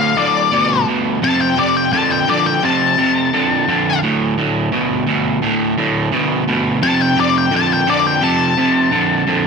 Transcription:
0.00 0.13 D2 medium
0.00 0.13 A2 medium
0.00 0.17 F5 medium
0.17 0.48 D2 medium
0.17 0.48 A2 medium
0.17 0.85 D5 loud
0.52 0.83 D2 medium
0.52 0.84 B2 medium
0.87 1.18 D2 medium
0.87 1.19 B2 medium
1.22 1.53 F2 medium
1.22 1.54 C3 medium
1.22 1.40 A5 loud
1.41 1.57 G5 medium
1.57 1.88 F2 medium
1.57 1.89 C3 medium
1.57 1.75 D5 medium
1.77 1.92 G5 medium
1.92 2.24 F2 medium
1.92 2.24 D3 medium
1.92 2.09 A5 medium
2.12 2.28 G5 medium
2.27 2.58 F2 medium
2.27 2.59 D3 medium
2.27 2.45 D5 loud
2.46 2.62 G5 medium
2.62 2.94 F2 medium
2.62 2.94 C3 medium
2.62 4.00 A5 loud
2.97 3.29 F2 medium
2.97 3.29 C3 medium
3.33 3.64 F2 medium
3.33 3.64 D3 loud
3.68 3.99 F2 medium
3.68 3.99 D3 medium
4.03 4.34 D2 medium
4.03 4.34 A2 medium
4.38 4.69 D2 medium
4.38 4.69 A2 medium
4.72 5.04 D2 medium
4.72 5.04 B2 medium
5.07 5.38 D2 medium
5.07 5.39 B2 medium
5.42 5.73 D2 medium
5.42 5.74 A2 loud
5.77 6.09 D2 medium
5.77 6.09 A2 medium
6.12 6.44 D2 medium
6.12 6.44 B2 medium
6.48 6.79 D2 medium
6.48 6.79 B2 medium
6.82 7.13 F2 medium
6.82 7.14 C3 loud
6.82 7.00 A5 loud
7.02 7.18 G5 medium
7.16 7.48 F2 medium
7.16 7.48 C3 medium
7.20 7.35 D5 loud
7.38 7.53 G5 medium
7.51 7.83 F2 medium
7.51 7.83 D3 medium
7.56 7.71 A5 medium
7.73 7.88 G5 loud
7.87 8.18 F2 medium
7.87 8.18 D3 medium
7.87 8.05 D5 medium
8.07 8.24 G5 medium
8.21 8.53 F2 medium
8.21 8.53 C3 loud
8.21 9.46 A5 loud
8.57 8.88 F2 medium
8.57 8.88 C3 medium
8.91 9.23 F2 medium
8.91 9.23 D3 loud
9.27 9.46 F2 medium
9.27 9.46 D3 medium

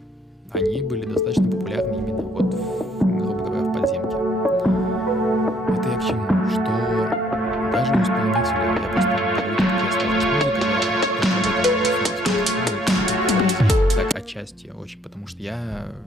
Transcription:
0.55 13.66 A3 medium
0.55 7.08 F#4 medium
0.55 1.09 A4 medium
0.55 7.08 A4 medium
0.55 kick loud
0.75 kick medium
1.16 1.70 A4 medium
1.16 kick loud
1.37 snare loud
1.78 2.32 C#5 medium
2.19 kick loud
2.40 3.76 B4 medium
2.40 snare medium
2.81 kick loud
3.01 snare loud
3.83 4.37 C#5 loud
3.83 kick loud
4.04 kick medium
4.45 4.99 C#5 loud
4.45 kick loud
4.66 snare loud
5.07 5.61 B4 medium
5.48 kick loud
5.68 7.04 A4 medium
5.68 snare medium
6.09 kick loud
6.30 snare loud
7.12 13.66 F4 medium
7.12 13.66 C#5 medium
7.12 7.66 F5 loud
7.12 kick loud
7.12 closed hi-hat medium
7.33 kick medium
7.33 closed hi-hat soft
7.53 closed hi-hat medium
7.74 8.28 F5 medium
7.74 kick loud
7.74 closed hi-hat soft
7.94 snare loud
7.94 closed hi-hat medium
8.15 closed hi-hat soft
8.35 8.89 G#5 medium
8.35 closed hi-hat medium
8.56 closed hi-hat soft
8.76 kick loud
8.76 closed hi-hat medium
8.97 10.33 F5 medium
8.97 snare medium
8.97 closed hi-hat soft
9.18 closed hi-hat medium
9.38 kick loud
9.38 closed hi-hat soft
9.59 snare loud
9.59 closed hi-hat medium
9.79 closed hi-hat soft
10.00 closed hi-hat medium
10.20 closed hi-hat soft
10.41 10.95 C#5 loud
10.41 kick loud
10.41 closed hi-hat medium
10.61 kick medium
10.61 closed hi-hat medium
10.82 closed hi-hat medium
11.03 11.57 C#5 medium
11.03 kick loud
11.03 closed hi-hat soft
11.23 snare loud
11.23 closed hi-hat medium
11.44 closed hi-hat medium
11.64 12.18 B4 medium
11.64 closed hi-hat medium
11.85 closed hi-hat medium
12.05 kick loud
12.05 closed hi-hat medium
12.26 13.62 G#4 medium
12.26 kick medium
12.26 snare medium
12.26 closed hi-hat medium
12.46 closed hi-hat medium
12.67 kick loud
12.67 closed hi-hat medium
12.87 snare loud
12.87 closed hi-hat medium
12.87 swell medium
13.08 closed hi-hat medium
13.29 closed hi-hat medium
13.29 high tom medium
13.40 kick medium
13.40 high tom medium
13.49 closed hi-hat medium
13.60 mid tom medium
13.70 14.12 A3 medium
13.70 14.12 F#4 medium
13.70 14.12 A4 medium
13.70 14.12 A4 loud
13.70 kick medium
13.70 closed hi-hat medium
13.90 closed hi-hat medium

